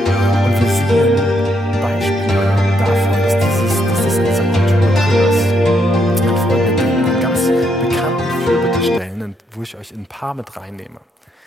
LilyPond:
\new Staff \with { instrumentName = "Twelve-string acoustic guitar" } { \time 4/4 \key g \minor \tempo 4 = 107 <g, g'>8 d'8 g'8 bes8 g'8 bes8 d'8 g'8 | g,8 d'8 bes8 d'8 f8 g'8 bes8 d'8 | g,8 c'16 d'16 bes8 d'8 f8 g'8 bes8 d'8 | c8 f'8 bes8 f'8 f8 g'8 bes8 f'8 | }